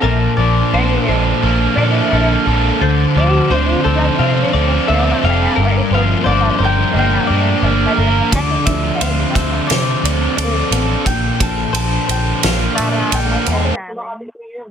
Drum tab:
RD |--------|--------|--------|xxxxxxxx|
SD |--------|--------|--------|----o---|
BD |--------|--------|--------|oo-o----|

RD |xxxxxxxx|
SD |----o---|
BD |oo------|